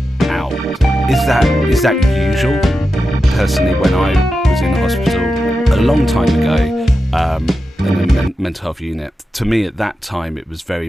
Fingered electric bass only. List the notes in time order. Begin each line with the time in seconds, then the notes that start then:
Already playing: C2
0.81 C2
1.42 D#2
2.03 C2
2.63 F1
2.81 G1
2.95 A#1
3.11 C2
3.24 C2
3.84 C2
4.15 C2
4.45 C2
5.67 C2
6.28 D#2
6.88 C2
7.79 G2
8.09 C2